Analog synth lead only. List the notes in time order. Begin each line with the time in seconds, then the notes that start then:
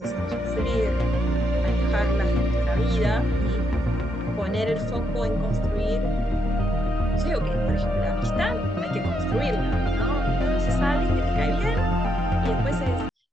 0.04 D5
0.58 C5
1.13 D5
4.40 D#5
4.95 D5
5.50 D#5
6.04 F5
6.59 D#5
7.41 C5
7.68 D5
8.22 D#5
8.77 F5
9.17 D#5
9.32 G5
9.86 F5
10.41 D#5
10.95 F5
11.77 A5
12.04 G5
12.59 F5